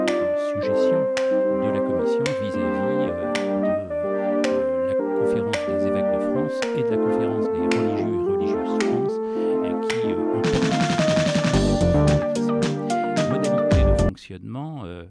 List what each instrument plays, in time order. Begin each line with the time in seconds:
Already playing: analog polysynth G3 C4 D#4 F4
0.08 soft synth lead D5, finger snap
0.62 analog polysynth G3 C4 D#4 A4, soft synth lead C5
1.17 soft synth lead C5, finger snap
1.31 analog polysynth G3 C4 D#4 G4
1.44 analog polysynth G3 C4 D#4 G4
1.99 soft synth lead A#4
2.26 soft synth lead C5, finger snap
2.53 analog polysynth G3 A#3 D4 G4, soft synth lead C5
3.08 soft synth lead D5
3.21 analog polysynth G3 A#3 D4 G4
3.35 finger snap
3.63 soft synth lead D#5
3.90 soft synth lead D5
4.03 analog polysynth G3 A#3 D4 G4
4.44 soft synth lead C5, finger snap
4.99 analog polysynth G3 A#3 D4 G4, soft synth lead A#4
5.53 soft synth lead D5, finger snap
5.67 analog polysynth G3 A#3 D4 G4
5.81 analog polysynth G3 A#3 D4 G4
6.35 soft synth lead C5
6.62 soft synth lead A#4, finger snap
6.90 analog polysynth A3 C4 D#4 F4, soft synth lead A4
7.45 soft synth lead A4
7.58 analog polysynth A3 C4 D#4 F4
7.71 finger snap
7.99 soft synth lead F4
8.26 soft synth lead G4
8.40 analog polysynth A3 C4 D#4 F4
8.54 soft synth lead A4
8.80 soft synth lead G4, finger snap
9.08 soft synth lead A4
9.35 analog polysynth A3 C4 D#4 F4
9.90 finger snap
10.03 analog polysynth A3 C4 D#4 F4
10.17 analog polysynth A3 C4 D#4 F4
10.45 snare
10.53 snare
10.63 snare
10.72 soft synth lead F5, snare
10.81 snare
10.90 snare
10.99 soft synth lead D#5, snare
11.08 snare
11.17 snare
11.26 soft synth lead D5, snare
11.35 snare
11.44 snare
11.53 analog synth bass G1, synth arpeggio sound D3, analog synth pad D3 G3 A#3 G4, analog polysynth G3 A#3 D4 G4, snare, closed hi-hat, crash
11.67 synth arpeggio sound G3
11.81 analog synth bass F1, synth arpeggio sound D3, soft synth lead D5, closed hi-hat
11.94 analog synth bass D2, analog polysynth G3 A#3 D4 G4
12.08 snare, closed hi-hat
12.22 synth arpeggio sound G4
12.35 analog polysynth G3 A#3 D4 G4, soft synth lead A#4, closed hi-hat
12.49 synth arpeggio sound D5
12.62 synth arpeggio sound D3, snare, closed hi-hat
12.90 soft synth lead F5, closed hi-hat
13.03 synth arpeggio sound A#3
13.17 synth arpeggio sound D3, soft synth lead D#5, snare, closed hi-hat
13.30 analog polysynth G3 A#3 D4 G4, synth arpeggio sound G4
13.44 soft synth lead D5, closed hi-hat
13.58 synth arpeggio sound D5
13.71 analog synth bass G1, synth arpeggio sound D3, analog polysynth G3 A#3 D4 G4, kick, snare, closed hi-hat
13.85 synth arpeggio sound G3
13.99 analog synth bass F1, synth arpeggio sound D3, soft synth lead D5, closed hi-hat